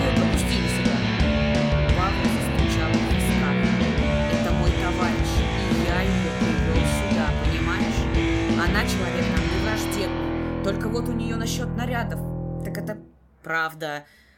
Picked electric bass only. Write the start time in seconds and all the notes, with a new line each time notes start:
0.00 A1
0.17 A1
0.34 B1
0.52 B1
0.68 B1
0.85 B1
1.02 A2
1.20 D2
1.37 D2
1.55 D3
1.72 D2
1.89 E1
2.08 E1
2.24 E1
2.41 C#2
2.59 A1
2.76 A1
2.93 A#1
3.11 B1
3.28 B1
3.46 B1
3.63 B1
3.80 D#2
3.98 D2
4.32 A1
4.50 D2
4.67 E1
5.02 E1
5.37 A1
5.54 A1
5.72 C#2
5.89 B1
6.07 B1
6.25 B1
6.42 A1
6.59 F#1
6.76 D2
7.10 A1
7.28 D2
7.45 E1
7.79 E1
8.14 A1
8.32 A1
8.50 A1
8.67 B1
8.84 B1
9.01 B1
9.19 A1
9.37 E1